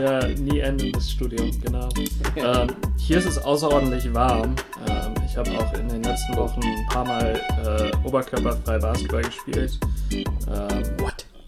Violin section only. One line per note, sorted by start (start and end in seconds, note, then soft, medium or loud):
3.12 3.22 D5 medium
3.71 3.90 E5 medium
4.87 4.97 F#5 medium
5.46 5.55 E5 medium
6.04 6.23 F#5 medium
6.62 6.72 A5 medium
7.06 7.15 F#5 medium
7.35 7.44 F#5 medium